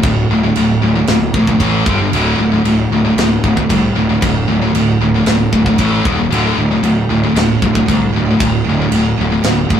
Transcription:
0.03 0.24 D1 loud
0.03 0.27 D2 medium
0.03 0.27 A2 medium
0.03 kick loud
0.03 china medium
0.29 0.50 D1 loud
0.29 0.43 D2 medium
0.29 0.42 A2 medium
0.44 0.56 D2 medium
0.44 0.56 A2 medium
0.56 0.77 D1 medium
0.56 0.80 D2 medium
0.56 0.81 A2 medium
0.56 china medium
0.82 1.02 D1 loud
0.82 0.94 D2 medium
0.82 0.94 A2 medium
0.95 1.07 D2 medium
0.95 1.08 A2 medium
1.07 1.29 D1 medium
1.07 1.32 D2 medium
1.07 1.32 A2 medium
1.07 snare loud
1.07 china medium
1.34 1.54 A#1 medium
1.34 1.47 D2 medium
1.34 1.47 A2 medium
1.34 kick medium
1.47 1.59 D2 medium
1.47 1.59 A2 medium
1.47 kick medium
1.60 1.81 A1 medium
1.60 1.85 A2 loud
1.60 1.85 E3 loud
1.60 1.86 A3 loud
1.60 kick medium
1.60 china medium
1.86 2.07 G1 medium
1.86 1.98 G2 medium
1.86 1.99 D3 loud
1.86 1.99 G3 loud
1.86 kick loud
2.01 2.13 G2 medium
2.01 2.14 D3 medium
2.13 2.33 D1 loud
2.13 2.38 D2 medium
2.13 2.38 A2 loud
2.13 2.39 D3 loud
2.13 china medium
2.38 2.59 D1 medium
2.38 2.52 D2 medium
2.38 2.51 A2 medium
2.52 2.64 D2 medium
2.52 2.65 A2 medium
2.64 2.85 D1 medium
2.64 2.89 D2 medium
2.64 2.89 A2 medium
2.64 china medium
2.90 3.11 D1 medium
2.90 3.04 D2 medium
2.90 3.03 A2 medium
3.05 3.17 D2 medium
3.05 3.18 A2 medium
3.16 3.37 D1 loud
3.16 3.42 D2 medium
3.16 3.42 A2 medium
3.16 snare loud
3.16 china medium
3.44 3.64 D1 medium
3.44 3.56 D2 medium
3.44 3.55 A2 medium
3.44 kick medium
3.57 3.68 D2 medium
3.57 3.69 A2 medium
3.57 kick medium
3.69 3.90 C2 medium
3.69 3.93 D2 medium
3.69 3.94 A2 medium
3.69 kick medium
3.69 china medium
3.95 4.16 D1 medium
3.95 4.09 D2 medium
3.95 4.08 A2 medium
4.09 4.21 D2 medium
4.09 4.21 A2 medium
4.22 4.43 D1 medium
4.22 4.46 D2 medium
4.22 4.46 A2 medium
4.22 kick loud
4.22 china medium
4.48 4.68 D1 medium
4.48 4.61 D2 medium
4.48 4.61 A2 medium
4.62 4.74 D2 medium
4.62 4.74 A2 medium
4.74 4.94 D1 medium
4.74 4.98 D2 medium
4.74 4.99 A2 medium
4.74 china medium
5.00 5.21 D1 medium
5.00 5.14 D2 medium
5.00 5.14 A2 medium
5.16 5.26 D2 medium
5.16 5.26 A2 medium
5.26 5.47 D1 medium
5.26 5.51 D2 medium
5.26 5.51 A2 medium
5.26 snare loud
5.26 china medium
5.53 5.73 D1 medium
5.53 5.66 D2 medium
5.53 5.65 A2 medium
5.53 kick medium
5.66 5.79 D2 medium
5.66 5.78 A2 medium
5.66 kick medium
5.78 5.99 A1 medium
5.78 6.04 A2 medium
5.78 6.04 E3 loud
5.78 6.05 A3 loud
5.78 kick medium
5.78 china medium
6.04 6.25 D#1 medium
6.04 6.16 D#2 medium
6.04 6.17 A#2 medium
6.04 6.18 D#3 loud
6.04 kick loud
6.18 6.30 D#2 medium
6.18 6.30 A#2 medium
6.30 6.51 D1 medium
6.30 6.56 D2 medium
6.30 6.56 A2 medium
6.30 6.56 D3 loud
6.30 china medium
6.56 6.77 D1 medium
6.56 6.70 D2 medium
6.56 6.70 A2 medium
6.71 6.82 D2 medium
6.71 6.82 A2 medium
6.82 7.03 D1 medium
6.82 7.07 D2 medium
6.82 7.07 A2 medium
6.82 china soft
7.07 7.29 D1 medium
7.07 7.23 D2 medium
7.07 7.22 A2 medium
7.24 7.34 D2 medium
7.24 7.34 A2 medium
7.34 7.55 D1 medium
7.34 7.60 D2 medium
7.34 7.60 A2 medium
7.34 snare loud
7.34 china medium
7.62 7.82 D1 medium
7.62 7.75 D2 medium
7.62 7.75 A2 medium
7.62 kick medium
7.75 7.88 D2 medium
7.75 7.89 A2 medium
7.75 kick medium
7.88 8.09 C2 medium
7.88 8.13 D2 medium
7.88 8.13 A2 medium
7.88 kick medium
7.88 china medium
8.13 8.34 D1 medium
8.13 8.29 D2 medium
8.13 8.29 A2 medium
8.25 8.38 D2 medium
8.25 8.38 A2 medium
8.31 8.40 D2 medium
8.31 8.41 A2 medium
8.40 8.61 D1 loud
8.40 8.65 D2 medium
8.40 8.65 A2 medium
8.40 kick loud
8.40 china medium
8.64 8.86 D1 medium
8.64 8.77 D2 medium
8.64 8.76 A2 medium
8.69 8.81 D2 medium
8.69 8.80 A2 medium
8.77 8.90 A2 medium
8.81 8.94 D2 medium
8.81 8.94 A2 medium
8.91 9.12 D1 medium
8.91 9.15 D2 medium
8.91 9.16 A2 medium
8.91 china medium
8.95 9.18 D2 medium
8.95 9.18 A2 medium
9.18 9.39 D1 loud
9.18 9.32 D2 medium
9.18 9.31 A2 medium
9.32 9.46 D2 medium
9.32 9.45 A2 medium
9.42 9.65 D1 loud
9.42 9.67 D2 medium
9.42 snare loud
9.42 china medium
9.47 9.70 D2 medium
9.47 9.70 A2 medium
9.69 9.79 G1 medium
9.69 9.79 D2 medium
9.69 9.79 A2 medium
9.69 kick medium
9.74 9.79 D2 medium
9.74 9.79 A2 medium

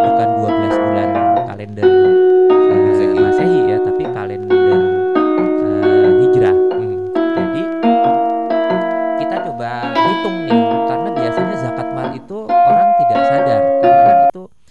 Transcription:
0.00 0.66 C#3 medium
0.00 1.37 A#3 medium
0.00 0.47 E4 medium
0.48 1.34 E4 medium
0.70 1.14 G#2 medium
1.15 1.36 A#2 medium
1.36 1.99 B2 medium
1.82 3.16 F#4 medium
2.04 2.66 F#3 medium
2.50 4.02 D#4 medium
2.71 3.33 F#3 medium
3.17 4.50 F#4 medium
3.38 4.00 F#3 medium
4.04 4.66 B2 medium
4.50 5.82 F#4 medium
4.71 5.33 F#3 medium
5.15 6.68 D#4 medium
5.38 6.00 F#3 medium
5.83 7.15 F#4 medium
6.04 6.66 F#3 medium
6.71 7.33 F#2 medium
7.15 8.49 E4 medium
7.37 7.99 F#3 medium
7.83 10.49 A#3 medium
8.04 8.66 C#3 medium
8.50 9.36 E4 medium
8.70 9.33 F#3 medium
9.36 9.99 F#2 medium
9.83 9.95 C#4 medium
9.95 11.15 E4 soft
10.05 10.67 F#3 medium
10.50 12.05 A#3 medium
10.71 11.33 C#3 medium
11.16 12.02 E4 medium
11.37 12.00 F#3 medium
12.04 12.66 C#3 medium
12.49 13.82 F4 medium
12.70 13.33 G#3 medium
13.15 14.30 C#4 medium
13.38 14.00 G#2 medium
13.83 14.30 F4 medium
14.06 14.30 G#3 medium

